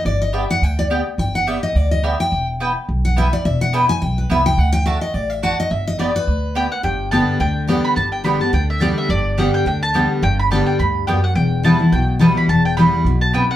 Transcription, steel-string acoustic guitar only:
0.06 D5
0.22 D#5
0.34 E5
0.50 F#5
0.63 G5
0.79 D5
1.19 G5
1.35 F#5
1.47 E5
1.63 D#5
1.76 D5
1.91 D#5
2.05 E5
2.20 G5
3.05 F#5
3.18 E5
3.33 D5
3.45 E5
3.61 F#5
3.73 G5
3.89 G#5
4.02 G5
4.18 B4
4.31 E5
4.46 G5
4.58 F#5
4.73 G5
4.86 E5
5.01 D#5
5.14 D5
5.30 E5
5.43 F#5
5.60 D#5
5.72 E5
5.87 D#5
5.99 D5
6.16 B4
6.83 G2
7.12 D3 G3 B3 G4
7.40 D3
7.67 D3 G3 B3 G4
7.97 G2
8.24 D3 G3 B3 G4
8.40 B3 G4
8.53 D3
8.80 D3 G3 B3 G4
9.10 G2
9.38 D3 G3 B3 G4
9.66 D3
9.94 D3 G3 B3 G4
10.23 G2
10.52 D3 G3 B3 G4
10.80 G2
11.08 F#2
11.35 E2
11.63 E3 G3 B3 E4
11.80 B3 E4
11.93 B2
12.19 E3 G3 B3 E4
12.49 E2
12.77 E3 G3 B3 E4
13.06 B2
13.34 C3

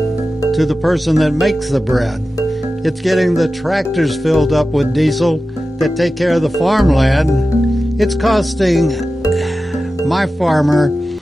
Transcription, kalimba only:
0.18 C4
0.43 A4
1.16 C4
1.41 A4
1.89 C4
2.38 A4
2.63 C4
3.12 A4
3.36 C4
3.85 G4
4.09 C4
4.34 G4
4.83 C4
5.08 G4
5.57 C4
5.81 E4
6.30 C4
6.54 A4
6.79 C4
7.28 G4
7.52 A#3
8.02 G4
8.26 C4
8.75 G4
9.00 C4
9.25 A4
9.74 C4
9.99 A4
10.48 C4
10.72 F4

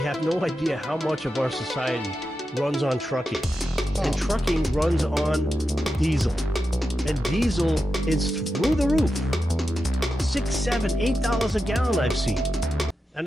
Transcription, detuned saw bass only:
3.43 E1
3.78 G1
4.30 E1
4.82 D2
5.86 D2
6.21 G1
6.56 B1
7.08 G1
7.60 D2
8.98 C2
9.33 E2
9.85 C2
10.37 G1
11.41 G1
11.76 D2
12.10 F#1
12.62 D2

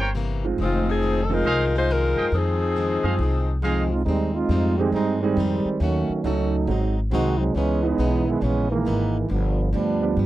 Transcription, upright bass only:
Already playing: G1
0.58 F1
1.44 C2
2.16 F#2
2.32 F2
3.03 F#2
3.19 C2
4.06 D#2
4.49 F2
4.92 G2
5.37 F2
5.65 muted upright bass stroke
5.80 D#2
6.09 muted upright bass stroke
6.24 C#2
6.67 G#1
7.11 C2
7.55 C#2
7.98 B1
8.42 A#1
8.86 G#1
9.30 G1
9.73 D2
10.17 G2

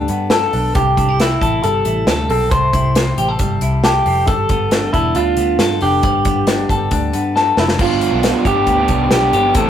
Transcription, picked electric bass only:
0.09 G2
0.53 B1
0.75 C2
0.97 C2
1.41 A1
1.64 G1
1.86 A1
2.07 D2
2.29 B1
2.52 C2
2.73 C2
3.18 A1
3.40 G1
3.62 C2
4.06 F1
4.28 G1
4.50 G1
4.94 E1
5.15 D2
5.37 D2
5.59 G2
5.82 F1
6.03 G1
6.26 G1
6.70 G1
6.92 D2
7.14 G2
7.57 F1
7.79 G1
8.12 B1
8.45 G1
8.67 D2
8.89 C2
9.11 B1
9.33 G1
9.55 A1

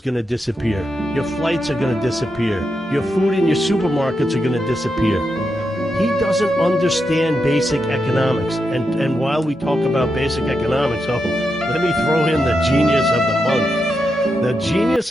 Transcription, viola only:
0.57 D4
1.81 E4
2.22 F4
2.99 G4
3.79 A4
4.59 C5
5.36 C#5
6.94 B4
7.71 A4
8.48 E4
9.62 G4
10.01 A4
10.83 D5
11.61 F5
12.34 E5
13.49 D5
13.90 C#5
14.65 E4

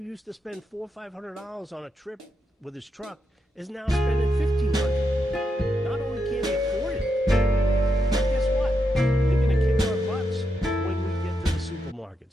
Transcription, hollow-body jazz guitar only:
3.91 F4 G#4
5.33 F4 G#4
7.30 G3 A#3 F4 A4
8.96 A#3 E4
10.64 E4 A4

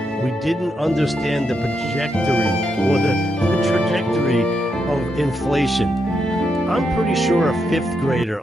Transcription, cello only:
Already playing: C#3
1.18 D3
1.83 D3
2.46 F3
3.08 E3
3.41 F3
4.06 F3
4.73 F3
5.40 G3
6.07 A3
6.40 D4
6.74 C4
7.06 A#3
7.39 A3
7.71 F3
8.03 E3

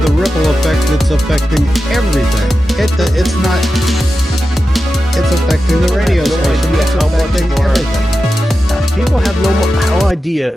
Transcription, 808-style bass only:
Already playing: B1
0.17 B1
0.44 B1
0.73 B1
1.00 A1
1.30 A1
1.67 A1
1.94 A1
2.23 A1
2.51 D2
2.80 D2
3.17 D2
3.44 D2
3.73 D2
3.82 D2
4.00 C#2
4.30 C#2
4.67 C#2
4.94 C#2
5.23 C#2
5.50 B1
5.80 B1
6.17 B1
6.44 B1
6.73 B1
7.01 A1
7.30 A1
7.67 A1
7.94 A1
8.23 A2
8.50 D2
8.80 D2
9.17 D2
9.44 D2
9.73 D2
9.82 D2
10.00 C#2

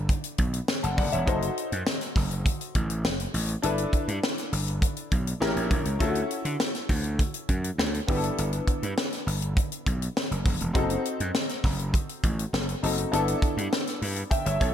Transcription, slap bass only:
Already playing: G1
0.39 B1
0.84 F#1
0.98 F#1
1.14 E1
1.28 F#1
1.72 F#2
2.16 F#1
2.75 A1
3.05 F#1
3.34 A1
3.64 G1
4.08 G2
4.52 G1
5.12 B1
5.41 A1
5.56 A#1
5.71 A#1
5.86 C#2
6.00 D2
6.45 D3
6.89 D2
7.49 F#2
7.78 D2
8.09 G1
8.38 G1
8.83 G2
9.27 G1
9.87 B1
10.31 F#1
10.46 F#1
10.61 E1
10.75 F#1
11.20 F#2
11.64 F#1
12.24 A1
12.53 F#1
12.83 F#1
13.13 G1
13.57 G2
14.02 G2
14.46 G1
14.61 B1

